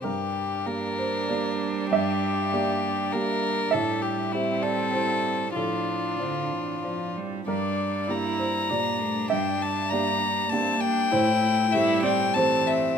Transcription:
<<
  \new Staff \with { instrumentName = "Violin" } { \time 3/4 \key g \dorian \tempo 4 = 97 g'4 bes'2 | g'2 bes'4 | a'8 g'8 e'8 a'4. | f'2~ f'8 r8 |
d''4 bes''2 | g''8 a''8 bes''4 a''8 g''8~ | g''4 e''8 g''8 a''8 e''8 | }
  \new Staff \with { instrumentName = "Upright piano" } { \time 3/4 \key g \dorian << { bes'4. c''8 d''4 | e''4 d''4. r8 | e''4. d''8 c''4 | a'2~ a'8 r8 |
bes'4. c''8 d''4 | e''4 d''4. r8 | c''4. d''8 c''4 | } \\ { g,4 <bes g'>4 <bes g'>4 | g,4 <bes g'>4 <bes g'>4 | a,4 <c' e' g'>4 <c' e' g'>4 | a,4 <c' d' f''>4 <c' d' f'>4 |
g,4 <bes d' g'>4 <bes, d' g'>4 | g,4 <bes d' g'>4 <bes d' g'>4 | a,4 <a c' g'>4 <a c' g'>4 | } >> }
  \new Staff \with { instrumentName = "Viola" } { \time 3/4 \key g \dorian d'2.~ | d'2.~ | d'4 c'2 | d'2~ d'8 r8 |
d'4 e'4 d'4~ | d'2 c'8 d'8 | e'4 e'8 c'8 c'4 | }
  \new Staff \with { instrumentName = "Cello" } { \clef bass \time 3/4 \key g \dorian g2.~ | g2. | g2. | f4 d8 e8 f8 g8 |
g2 bes8 a8 | g8 g4. bes4 | a4 g4 e4 | }
>>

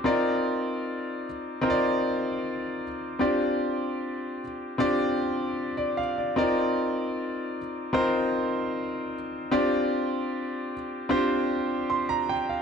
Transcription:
\new Staff \with { instrumentName = "Grand piano" } { \time 4/4 \key c \minor \tempo 4 = 76 << { r1 | r2. r16 d''16 f''16 d''16~ | d''16 r2. r8. | r2. c'''16 bes''16 g''16 f''16 | } \\ { <c' ees' f' bes' d''>4. r8 <c' ees' f' bes' c'' d''>4. r8 | <c' d' f' g' d''>4. r8 <c' d' f' g' d''>4. r8 | <c' ees' f' bes' d''>4. r8 <c' ees' f' bes' c''>4. r8 | <c' d' f' g' d''>4. r8 <c' d' f' g' c''>4. r8 | } >> }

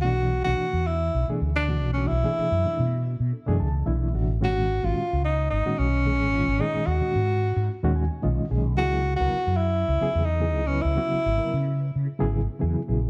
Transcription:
<<
  \new Staff \with { instrumentName = "Tenor saxophone" } { \time 4/4 \key ces \major \tempo 4 = 110 fis'8. fis'8. e'8. r8 d'8. cis'16 e'16~ | e'4.~ e'16 r2 r16 | ges'8. f'8. ees'8 ees'8 des'4. | ees'8 ges'2 r4. |
ges'8. ges'8. fes'4~ fes'16 ees'8. des'16 fes'16~ | fes'4.~ fes'16 r2 r16 | }
  \new Staff \with { instrumentName = "Reed electric piano" } { \time 4/4 \key ces \major << { r1 | r2 r8 a''8 e''4 | r1 | r2 r8 aes''8 ees''4 |
r1 | r1 | } \\ { <b, e a d' fis'>8 r16 <b, e a d' fis'>16 r16 <d' e'>16 <d' fis'>16 r16 <d' fis'>16 <b, e a d' aes'>16 r16 <d' fis'>16 <b, e a d' fis'>16 r16 <b, e a d' fis'>16 r16 | <b, e a d' aes'>8 r16 <b, e a d' e'>16 r16 <d' fis'>16 <d' fis'>16 r16 <d' a'>16 <b, e a d' aes'>16 r16 <d' aes'>16 <b, e a d' e'>16 r16 <b, e a d' fis'>16 r16 | <bes, ees aes des' ges'>8 r16 <bes, ees aes des' ges'>16 r16 <des' ges'>16 <des' ees'>16 r16 <des' ees'>16 <bes, ees aes des' ges'>16 r16 <des' ges'>16 <bes, ees aes des' aes'>16 r16 <bes, ees aes des' f'>16 r16 | <bes, ees aes des' aes'>8 r16 <bes, ees aes des' ges'>16 r16 <des' f'>16 <des' f'>16 r16 <des' f'>16 <bes, ees aes des' ges'>16 r16 <des' ges'>16 <bes, ees aes des' f'>16 r16 <bes, ees aes des' aes'>16 r16 |
<des ges ces' fes' aes'>8 r16 <des ges ces' fes' bes'>16 r16 <fes' aes'>16 <fes' aes'>16 r16 <fes' ces''>16 <des ges ces' fes' aes'>16 r16 <fes' aes'>16 <des ges ces' fes' aes'>16 r16 <des ges ces' fes' ces''>16 r16 | <des ges ces' fes' ges'>8 r16 <des ges ces' fes' bes'>16 r16 <fes' ges'>16 <fes' ces''>16 r16 <fes' aes'>16 <des ges ces' fes' aes'>16 r16 <fes' aes'>16 <des ges ces' fes' aes'>16 r16 <des ges ces' fes' aes'>16 r16 | } >> }
  \new Staff \with { instrumentName = "Fretless electric bass" } { \clef bass \time 4/4 \key ces \major b,,8. b,,16 r16 e,8. b,,16 r16 d,8. b,,8 b,,16 | r8 fis,16 r16 b,8. b,16 r16 fis,16 cis,8 b,,8 a,,8 | aes,,8. aes,,16 r16 des,8. aes,,16 r16 ces,8. aes,,8 aes,,16 | r8 ees,16 r16 aes,8. aes,16 r16 ees,8 r16 ces,16 r16 ces,8 |
des,8. des,16 r16 ges,8. des,16 r16 fes,8. des,8 des,16 | r8 aes,,16 r16 des8. des16 r16 aes,,8 r16 fes,16 r16 bes,,8 | }
>>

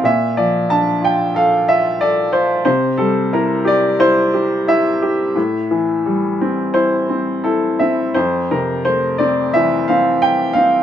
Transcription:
\new Staff \with { instrumentName = "Upright piano" } { \time 4/4 \key f \major \tempo 4 = 88 << { e''8 d''8 a''8 g''8 f''8 e''8 d''8 c''8 | c''8 a'8 bes'8 d''8 c''4 e''4~ | e''2 c''4 a'8 e''8 | c''8 bes'8 c''8 d''8 e''8 f''8 g''8 f''8 | } \\ { bes,8 f8 d'8 f'8 a'8 f'8 a'8 f'8 | c8 g8 e'8 g'8 e'8 g'8 e'8 g'8 | a,8 e8 g8 c'8 e'8 c'8 e'8 c'8 | f,8 c8 a8 c'8 e8 c'4 c'8 | } >> }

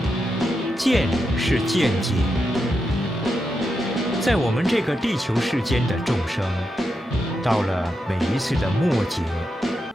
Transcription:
<<
  \new Staff \with { instrumentName = "Transistor combo organ" } { \time 4/4 \key e \minor \tempo 4 = 169 r1 | r1 | r1 | r8 <ais' b'>8 a'8 g'8 <ais' b'>8 a'8 g'8 <ais' b'>8 |
a'8 g'8 <ais' b'>8 a'8 g'8 g'8 r4 | r8 <ais' b'>8 a'8 g'8 <ais' b'>8 a'8 g'8 <ais' b'>8 | a'8 g'8 <ais' b'>8 a'8 g'8 <g' b'>8 r8 <fis'' g''>8 | }
  \new Staff \with { instrumentName = "Distorted electric guitar" } { \clef bass \time 4/4 \key e \minor <b, fis b>4 <a, e a>8 r4 <e b e'>8 <e, b,>8 <e, b, e>8 | <e, b, e>4 <g, d g>8 <e, b,>8 <fis, cis fis>8 <b, fis b>8 <e, b,>8 <e, b, e>8 | <g, d g>8 <e, b, e>8 <d a d'>4 <c g c'>4 <b, fis b>4 | <e, b, e>8 r2. r8 |
<e, b, e>8 r2. r8 | <e, b, e>8 r2. r8 | <e, b, e>8 r2. r8 | }
  \new DrumStaff \with { instrumentName = "Drums" } \drummode { \time 4/4 <cymc bd>4 <cymc sn>4 cymc8 bd8 <cymc sn>8 bd8 | <cymc bd>4 <cymc sn>4 <cymc bd>8 bd8 <cymc sn>8 bd8 | <cymc bd>4 <cymc sn>4 sn8 sn8 sn8 sn8 | <cymc bd>4 <cymc sn>4 cymc4 <cymc sn>4 |
<cymc bd>4 <cymc sn>4 cymc4 <cymc sn>4 | <cymc bd>4 <cymc sn>4 cymc4 <cymc sn>4 | <cymc bd>4 <cymc sn>4 cymc4 <cymc sn>4 | }
>>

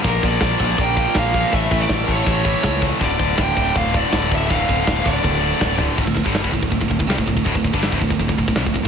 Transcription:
<<
  \new Staff \with { instrumentName = "Lead electric guitar" } { \time 4/4 \key d \minor \tempo 4 = 162 bes'8 d''4. g''4 f''4 | e''8. d''8~ d''32 bes'32 cis''8 cis''4. r8 | d''4 g''4 f''8 d''4 e''8 | f''4. d''2 r8 |
r1 | r1 | }
  \new Staff \with { instrumentName = "Distorted electric guitar" } { \clef bass \time 4/4 \key d \minor <bes, f bes>8 <bes, f bes>8 <bes, f bes>8 <bes, f bes>8 <bes, f bes>8 <bes, f bes>8 <bes, f bes>8 <bes, f bes>8 | <a, e a>8 <a, e a>8 <a, a>8 <a, e a>8 <a, e a>8 <a, e a>8 <a, e a>8 <a, e a>8 | <d, a, d>8 <d, a, d>8 <d, a, d>8 <d, a, d>8 <d, a, d>8 <d, a, d>8 <d, a, d>8 <d, a, d>8 | <d, a, d>8 <d, a, d>8 <d, a, d>8 <d, a, d>8 <d, a, d>8 <d, a, d>8 <d, a, d>8 <d, a, d>8 |
<d, a,>16 <d, a,>16 <d, a,>16 <g, d g>8 <d, a,>16 <d, a,>16 <d, a,>16 <d, a,>16 <d, a,>16 <d, a,>16 <d, a,>16 <c g>16 <d, a,>16 <d, a,>16 <d, a,>16 | <d, a,>16 <d, a,>16 <d, a,>16 <g, d g>8 <d, a,>16 <d, a,>16 <d, a,>16 <d, a,>16 <d, a,>16 <d, a,>16 <d, a,>16 <c g>16 <d, a,>16 <d, a,>16 <d, a,>16 | }
  \new Staff \with { instrumentName = "Distorted electric guitar" } { \clef bass \time 4/4 \key d \minor <bes, f bes>8 <bes, f bes>8 <bes, f bes>8 <bes, f bes>8 <bes, f bes>8 <bes, f bes>8 <bes, f bes>8 <bes, f bes>8 | <a, e a>8 <a, e a>8 <a, e a>8 <a, e a>8 <a, e a>8 <a, e a>8 <a, e a>8 <a, e a>8 | <d, a, d>8 <d, a, d>8 <d, a, d>8 <d, a, d>8 <d, a, d>8 <d, a, d>8 <d, a, d>8 <d, a, d>8 | <d, a, d>8 <d, a, d>8 <d, a, d>8 <d, a, d>8 <d, a, d>8 <d, a, d>8 <d, a, d>8 <d, a, d>8 |
<d, a,>16 <d, a,>16 <d, a,>16 <g, d g>8 <d, a,>16 <d, a,>16 <d, a,>16 <d, a,>16 <d, a,>16 <d, a,>16 <d, a,>16 <c g>16 <d, a,>16 <d, a,>16 <d, a,>16 | <d, a,>16 <d, a,>16 <d, a,>16 <g, d g>8 <d, a,>16 <d, a,>16 <d, a,>16 <d, a,>16 <d, a,>16 <d, a,>16 <d, a,>16 <c g>16 <d, a,>16 <d, a,>16 r16 | }
  \new Staff \with { instrumentName = "Picked electric bass" } { \clef bass \time 4/4 \key d \minor bes,,8 bes,,8 bes,,8 bes,,8 bes,,4 bes,,4 | a,,8 a,,8 a,,8 a,,8 a,,4 cis,4 | d,,8 d,,8 d,,8 d,,8 d,,4 d,,4 | d,,8 d,,8 d,,8 d,,8 d,,4 d,,4 |
d,,16 d,,16 d,,16 g,,8 d,,16 d,,16 d,,16 d,,16 d,,16 d,,16 d,,16 c,16 d,,16 d,,16 d,,16 | d,,16 d,,16 d,,16 g,,8 d,,16 d,,16 d,,16 d,,16 d,,16 d,,16 d,,16 c,16 d,,16 d,,16 r16 | }
  \new DrumStaff \with { instrumentName = "Drums" } \drummode { \time 4/4 <cymc bd>8 bd8 <cymc bd sn>8 bd8 <cymc bd>8 bd8 <cymc bd sn>8 bd8 | <cymc bd>8 bd8 <cymc bd sn>8 bd8 <cymc bd>8 bd8 <cymc bd sn>8 bd8 | <cymc bd>8 bd8 <cymc bd sn>8 bd8 <cymc bd>8 bd8 <cymc bd sn>8 bd8 | <cymc bd>8 bd8 <cymc bd sn>8 bd8 <bd tommh>4 <bd sn>8 tomfh8 |
<cymc bd>16 bd16 bd16 bd16 <hho sn>16 bd16 bd16 bd16 <hho bd>16 bd16 bd16 bd16 <hho sn>16 bd16 bd16 bd16 | <hho bd>16 bd16 bd16 bd16 <hho sn>16 bd16 bd16 bd16 <hho bd>16 bd16 bd16 bd16 <hho sn>16 bd16 bd8 | }
>>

